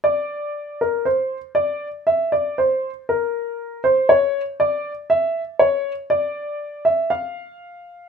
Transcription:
X:1
M:4/4
L:1/16
Q:1/4=59
K:Dm
V:1 name="Grand piano"
d3 B c2 d2 e d c2 B3 c | ^c2 d2 e2 c2 d3 e f4 |]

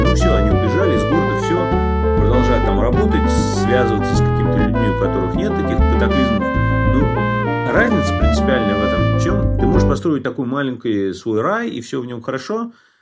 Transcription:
X:1
M:4/4
L:1/8
Q:1/4=198
K:G
V:1 name="Trumpet"
d e2 d B d2 c- | c A6 A- | A2 z F A3 G- | G2 G _A3 ^G B- |
B A2 z G2 A2 | d2 c4 A c- | c _B2 c d2 e d- | d6- d z |
B z6 z |]
V:2 name="Upright piano"
[A,AB] [F,Ff] [A,AB] [F,Ff]2 [A,AB]2 [G,Gg] | [G,G]2 [Cce] [F,Ff]2 [A,Ac] [A,Ac] [B,Bd]- | [B,Bd] [G,Gg] [B,Bd] [G,Gg]2 [B,Bd]2 [G,Gg] | [G,Gg]2 [B,Bd] [_A,_A_a]2 [B,Bd] [B,Bd] [Cce] |
z [Cce]2 [Cce] [G,Gg] [Cce]2 [G,Gg] | [G,Gg]2 [Ccd]2 [Ccd] [Ccd]2 [_A,_A_a]- | [_A,_A_a] [Dd=f]2 [Ddf] [A,Aa] [Ddf]2 [G,Gg] | [G,Gg]2 [Ccd]2 [Ccd] [Ccd]2 [G,Gg] |
[G,DFGAB] z6 z |]
V:3 name="Upright bass" clef=bass
B,,,3 F,,3 A,,,2- | A,,,3 D,,3 G,,,2- | G,,,3 D,,3 G,,,2- | G,,,3 E,,,3 A,,,2- |
A,,,3 E,,3 D,,2- | D,,3 A,,,2 G,,, _B,,,2- | _B,,,3 =F,,3 D,,2- | D,,3 A,,,2 A,,, G,,,2 |
G,,, z6 z |]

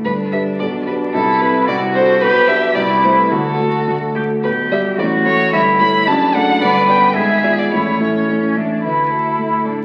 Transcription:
X:1
M:2/4
L:1/16
Q:1/4=110
K:G
V:1 name="Violin"
B2 e2 d2 B2 | A2 B2 d2 c2 | B2 e2 d2 c B | A6 z2 |
[K:D] B2 e2 d2 c2 | e2 b2 a2 f2 | d2 g2 e3 d | c4 z4 |
B2 A6 |]
V:2 name="Cello"
D8 | E4 F4 | G4 E4 | F4 F2 G2 |
[K:D] G4 F4 | E4 D4 | B4 ^G4 | E2 C4 D2 |
E6 D2 |]
V:3 name="Grand piano"
[G,,,G,,]2 [DGB]2 [B,,,B,,]2 [DGB]2 | [C,,C,]2 [CEA]2 [C,,C,]2 [DFA]2 | [B,,,B,,]2 [DGB]2 [C,,C,]2 [A,EA]2 | [D,,D,]2 [A,FA]2 [D,,D,]2 [A,FA]2 |
[K:D] [B,,,B,,]2 [G,Gd]2 [A,,,A,,]2 [A,Ec]2 | [G,,,G,,]2 [A,Ec]2 [F,,,F,,]2 [A,Dd]2 | [G,,,G,,]2 [B,Dd]2 [^G,,,^G,,]2 [B,^Ed]2 | [A,,,A,,]2 [A,Ee]2 [A,,,A,,]2 [A,Ee]2 |
D,,2 F2 A,2 A,,2 |]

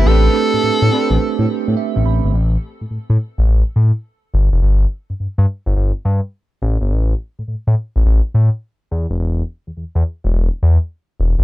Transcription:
X:1
M:4/4
L:1/16
Q:"Swing 16ths" 1/4=105
K:Am
V:1 name="Tenor saxophone"
A12 z4 | z16 | z16 | z16 |
z16 |]
V:2 name="String section"
[CDGB]2 z4 [CDGB] z8 z | z16 | z16 | z16 |
z16 |]
V:3 name="Tine electric piano"
[A,CDGB]2 [A,CDGB]6- [A,CDGB] z3 e2 b2 | z16 | z16 | z16 |
z16 |]
V:4 name="Analog synth pad"
[A,CG]16 | z16 | z16 | z16 |
z16 |]
V:5 name="Analog synth bass" clef=bass
A,,,2 z A,, A,, A,, z A,,, z A,, z A,, z A,,, A,,, G,,, | A,,,2 z A,, A,, A,, z A,,, A,,, z A,, z3 G,,, F,,, | G,,,2 z G,, G,, G,, z G,,, G,,, z G,, z3 A,,, G,,, | A,,,2 z A,, A,, A,, z A,,, A,,, z A,, z3 E,, F,,, |
E,,,2 z E,, E,, E,, z E,,, E,,, z E,, z3 E,,, G,,, |]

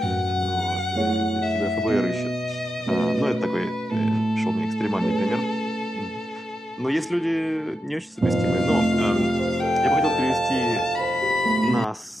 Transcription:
X:1
M:4/4
L:1/16
Q:1/4=64
K:Alyd
V:1 name="Violin"
f6 e2 d6 B2 | A12- A2 z2 | [K:Flyd] f6 g2 a4 b4 |]
V:2 name="Grand piano"
F,,4 [A,EGc]4 B,,4 [A,CFB]4 | A,,4 [A,CGB]12 | [K:Flyd] [F,,,F,,] C, A, F G c A f A f A f c G A, C, |]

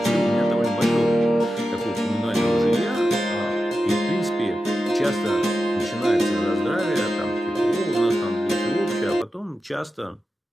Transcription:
X:1
M:4/4
L:1/16
Q:"Swing 16ths" 1/4=78
K:Ablyd
V:1 name="Steel-string acoustic guitar"
[B,,E,G,B,DB]3 [G,B,DB] [B,,E,G,B,DB]3 [G,B,DB] [G,B,DB] [G,B,DB] [G,B,DB]2 [B,,E,G,B,DB]2 [A,EFc] [EFc] | [A,EFc]3 [EFc] [A,EFc]4 [A,EFc] [EFc] [A,EFc] [EFc] [A,EFc]2 [A,EFc] [EFc] | [A,EFc]3 [EFc] [A,EFc]3 [EFc] [A,EFc] [EFc] [A,EFc]2 [A,EFc]2 [A,EFc] [EFc] |]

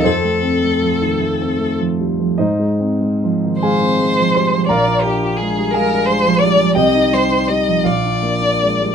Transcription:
X:1
M:6/8
L:1/16
Q:3/8=54
K:Fmix
V:1 name="Violin"
A8- A z3 | [K:Bbmix] z6 c6 | d2 G2 A2 B2 c2 d2 | e2 c2 e2 d6 |]
V:2 name="Grand piano"
[CAc]8- [CAc]2 z2 | [K:Bbmix] [Ece]6 [Afa]4 [cc']2 | [Bfb]6 [Afa]6 | [Geg]6 [Fdf]6 |]
V:3 name="Grand piano" clef=bass
F,, A, C A, F, E, A, C A, F, G, F, | [K:Bbmix] A,, A, C A, F, E, A, C A, F, G, F, | B,,, F D F A, G, A, D A, F, G, F, | C,, E G, E G, F, B,,, D B, D A, G, |]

